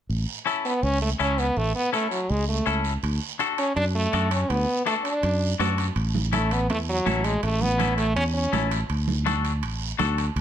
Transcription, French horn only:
0.66 0.85 B3 medium
0.83 1.01 C#4 medium
1.02 1.10 A3 medium
1.21 1.40 C#4 medium
1.39 1.59 B3 medium
1.58 1.75 A3 medium
1.75 1.92 B3 medium
1.93 2.10 A3 medium
2.11 2.32 F#3 medium
2.30 2.48 G#3 medium
2.49 2.83 A3 medium
3.59 3.76 C#4 medium
3.76 3.85 D4 medium
3.95 4.29 A3 medium
4.31 4.51 C#4 medium
4.50 4.86 B3 medium
4.86 4.95 A3 medium
5.04 5.56 D4 medium
6.34 6.54 A3 medium
6.53 6.70 B3 medium
6.70 6.78 A3 medium
6.89 7.26 F#3 medium
7.24 7.43 G#3 medium
7.43 7.63 A3 medium
7.62 7.97 B3 loud
7.97 8.15 A3 medium
8.16 8.24 C#4 loud
8.34 8.68 C#4 medium

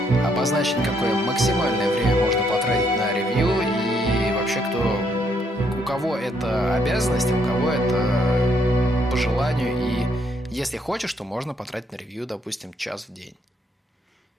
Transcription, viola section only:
0.11 0.76 F#3 soft
0.11 0.77 D4 soft
0.79 1.39 G3 soft
0.79 1.39 E4 soft
1.40 2.01 G3 soft
1.40 2.01 E4 soft
2.04 2.66 G3 soft
2.04 2.66 E4 soft
2.67 3.33 G3 soft
2.67 3.33 E4 soft
3.35 4.04 G3 soft
3.35 4.04 E4 soft
4.05 4.77 G3 soft
4.05 4.77 E4 soft
4.78 5.56 G3 soft
4.78 5.56 E4 soft
5.59 6.32 G3 soft
5.59 6.32 E4 soft
6.33 10.06 F#3 soft
6.33 10.06 B3 soft

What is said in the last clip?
обозначить, какое максимальное время можно потратить на ревью, и вообще кто у кого это обязанность, а у кого это по желанию, и если хочешь, то можно потратить на ревью, допустим, час в день.